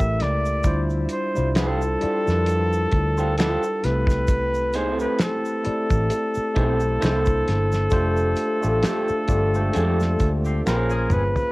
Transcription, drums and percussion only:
0.00 kick medium
0.20 snare soft
0.20 closed hi-hat medium
0.45 shaker medium
0.63 kick loud
0.63 closed hi-hat medium
0.63 shaker medium
0.90 shaker soft
1.09 closed hi-hat medium
1.09 shaker soft
1.36 shaker medium
1.55 finger snap medium
1.55 snare loud
1.55 closed hi-hat medium
1.55 shaker medium
1.82 shaker soft
2.01 closed hi-hat medium
2.27 snare soft
2.27 shaker soft
2.46 closed hi-hat medium
2.46 shaker medium
2.73 shaker medium
2.92 kick medium
2.92 closed hi-hat medium
3.18 shaker soft
3.38 finger snap medium
3.38 snare loud
3.38 closed hi-hat medium
3.38 shaker medium
3.63 shaker medium
3.84 snare soft
3.84 closed hi-hat medium
4.07 kick loud
4.07 snare soft
4.07 shaker medium
4.28 kick loud
4.28 closed hi-hat medium
4.28 shaker medium
4.54 shaker soft
4.73 closed hi-hat medium
4.73 shaker soft
4.99 shaker soft
5.18 finger snap medium
5.18 snare loud
5.18 closed hi-hat medium
5.18 shaker medium
5.45 shaker soft
5.64 closed hi-hat medium
5.90 kick loud
5.90 shaker medium
6.10 closed hi-hat medium
6.10 shaker medium
6.34 shaker medium
6.56 kick medium
6.56 closed hi-hat medium
6.80 shaker soft
7.02 finger snap medium
7.02 snare loud
7.02 closed hi-hat medium
7.02 shaker medium
7.25 kick medium
7.25 shaker medium
7.48 snare soft
7.48 closed hi-hat medium
7.72 snare soft
7.72 shaker medium
7.91 kick loud
7.91 closed hi-hat medium
7.91 shaker medium
8.17 shaker soft
8.36 closed hi-hat medium
8.36 shaker soft
8.63 shaker medium
8.83 finger snap medium
8.83 snare loud
8.83 closed hi-hat medium
8.83 shaker medium
9.08 shaker soft
9.28 kick medium
9.28 closed hi-hat medium
9.28 shaker medium
9.54 shaker soft
9.73 closed hi-hat medium
9.73 shaker medium
10.00 snare soft
10.00 shaker medium
10.19 kick medium
10.19 closed hi-hat medium
10.19 shaker soft
10.45 shaker soft
10.67 finger snap medium
10.67 snare medium
10.67 shaker medium
10.90 shaker soft
11.10 mid tom medium
11.10 shaker soft
11.36 floor tom loud
11.36 shaker medium

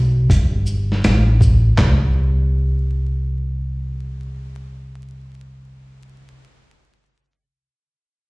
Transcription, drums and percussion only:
0.30 kick medium
0.30 closed hi-hat medium
0.66 shaker soft
0.92 snare soft
1.04 snare medium
1.04 closed hi-hat medium
1.41 kick medium
1.41 shaker soft
1.78 kick medium
1.78 snare medium
1.78 clap medium

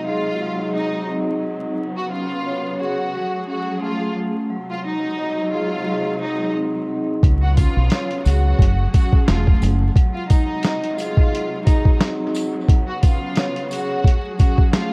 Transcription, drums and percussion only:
7.23 kick loud
7.23 closed hi-hat medium
7.57 kick medium
7.57 closed hi-hat medium
7.57 tambourine medium
7.90 snare loud
7.90 closed hi-hat loud
8.11 closed hi-hat soft
8.25 closed hi-hat medium
8.25 tambourine medium
8.59 kick loud
8.59 closed hi-hat loud
8.94 kick medium
8.94 closed hi-hat medium
8.94 tambourine soft
9.13 kick loud
9.28 snare loud
9.28 closed hi-hat medium
9.47 kick medium
9.62 closed hi-hat medium
9.62 tambourine medium
9.96 kick loud
9.96 closed hi-hat medium
10.30 kick loud
10.30 closed hi-hat medium
10.30 tambourine medium
10.63 snare loud
10.63 closed hi-hat loud
10.84 closed hi-hat soft
10.98 closed hi-hat medium
10.98 tambourine medium
11.17 kick loud
11.35 closed hi-hat loud
11.67 kick medium
11.67 closed hi-hat medium
11.67 tambourine soft
11.85 kick loud
12.01 snare loud
12.01 closed hi-hat loud
12.35 closed hi-hat medium
12.35 tambourine medium
12.68 kick loud
12.68 closed hi-hat medium
13.03 kick loud
13.03 closed hi-hat medium
13.03 tambourine medium
13.36 snare loud
13.36 closed hi-hat loud
13.56 closed hi-hat soft
13.71 closed hi-hat medium
13.71 tambourine medium
14.04 kick medium
14.04 closed hi-hat loud
14.39 kick loud
14.39 closed hi-hat medium
14.39 tambourine soft
14.58 kick medium
14.73 snare loud
14.73 closed hi-hat loud

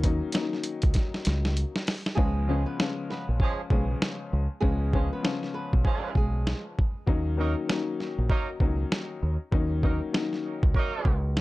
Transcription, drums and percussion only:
0.03 kick loud
0.03 closed hi-hat medium
0.32 snare loud
0.32 snare medium
0.32 closed hi-hat loud
0.53 snare soft
0.64 closed hi-hat medium
0.82 kick loud
0.82 closed hi-hat medium
0.94 kick loud
0.94 snare medium
0.94 closed hi-hat medium
1.14 snare medium
1.25 snare medium
1.25 closed hi-hat medium
1.45 snare medium
1.57 closed hi-hat medium
1.76 snare medium
1.87 snare loud
1.87 open hi-hat medium
2.06 snare medium
2.18 kick loud
2.80 snare loud
2.80 snare medium
3.10 snare soft
3.40 kick loud
3.70 kick medium
4.02 snare loud
4.02 snare medium
4.63 kick loud
4.93 kick loud
5.25 snare loud
5.25 snare medium
5.43 snare soft
5.73 kick loud
5.85 kick loud
6.15 kick loud
6.47 snare loud
6.47 snare medium
6.79 kick medium
7.07 kick loud
7.70 snare loud
7.70 snare medium
8.00 snare soft
8.30 kick loud
8.60 kick medium
8.92 snare loud
8.92 snare medium
9.52 kick loud
9.83 kick loud
10.14 snare loud
10.14 snare medium
10.33 snare soft
10.63 kick loud
10.74 kick medium
11.05 kick loud
11.37 snare loud
11.37 snare medium

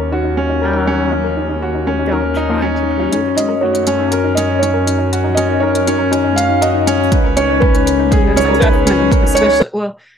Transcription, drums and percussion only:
3.13 closed hi-hat soft
3.38 closed hi-hat medium
3.75 closed hi-hat soft
3.87 closed hi-hat medium
4.12 closed hi-hat soft
4.37 closed hi-hat medium
4.63 closed hi-hat soft
4.87 closed hi-hat medium
5.13 closed hi-hat soft
5.37 closed hi-hat medium
5.75 closed hi-hat soft
5.87 closed hi-hat medium
6.13 closed hi-hat soft
6.38 closed hi-hat medium
6.62 closed hi-hat soft
6.87 closed hi-hat medium
7.12 kick loud
7.12 closed hi-hat soft
7.37 closed hi-hat medium
7.62 kick loud
7.75 closed hi-hat soft
7.87 closed hi-hat medium
8.12 kick loud
8.12 closed hi-hat soft
8.37 closed hi-hat medium
8.62 kick loud
8.62 closed hi-hat soft
8.87 closed hi-hat medium
9.12 kick loud
9.12 closed hi-hat soft
9.37 closed hi-hat medium

